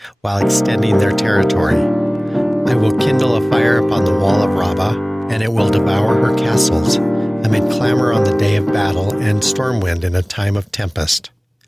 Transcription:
0.40 C3 G3 A#3 D#4
0.92 C3 G3 A#3 D#4
1.36 C3 G3 A#3 D#4
1.69 A#2 D#3 G3 D4
2.33 A#2 D#3 G3 D4
2.65 G#2 D#3 C4 G4
2.98 G#2 D#3 C4 G4
3.50 G#2 D#3 C4 G4
3.95 G#2 D#3 C4 G4
4.27 G2 D3 B3 G4
5.57 C3 G3 A#3 D#4
6.08 C3 G3 A#3 D#4
6.52 C3 G3 A#3 D#4
6.85 A#2 D#3 G3 D4
7.50 A#2 D#3 G3 D4
7.81 G#2 D#3 C4 G4
8.14 G#2 D#3 C4 G4
8.67 G#2 D#3 C4 G4
9.11 G#2 D#3 C4 G4
9.43 G2 D3 B3 G4

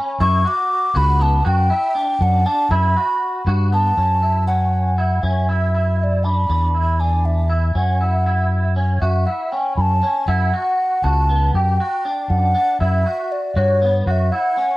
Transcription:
Already playing: C#4
0.20 F#2 E4 C#6
0.45 F#4 D6
0.95 C#2 F#4 B5
1.20 B3 A5
1.45 F#2 F#4 G5
1.70 E4
1.95 D4
2.21 F#2 F#5
2.46 D4 A5
2.71 F#2 E4 B5
2.97 F#4
3.46 G2 F#4
3.72 B3 A5
3.97 F#2 C#4
4.22 E4
4.47 C#4 F#5
4.98 E4
5.23 F#2 C#4 E5
5.49 E4
5.75 E4
5.99 E5
6.04 D5
6.24 D4 B5
6.49 E2 D4
6.74 E4
6.99 D4 G#5
7.25 E5
7.50 E4
7.75 F#2 C#4 F#5
8.01 E4
8.26 E4
8.76 C#4
9.01 F#2 F#4 E5
9.26 E4 F#5
9.52 C#4 G5
9.76 F#2 B5
9.81 A5
10.03 C#4
10.28 F#2 E4 F#5
10.54 F#4
11.04 C#2 F#4 A5
11.30 B3
11.54 F#2 G4 G5
11.80 F#4
12.05 D4
12.30 F#2 F#5
12.55 D4
12.80 F#2 E4 E5
13.06 F#4
13.32 D5
13.56 G2 F#4 C#5
13.82 B3
14.06 F#2 F#4 F#5
14.11 E5
14.32 E4 F#5
14.57 C#4

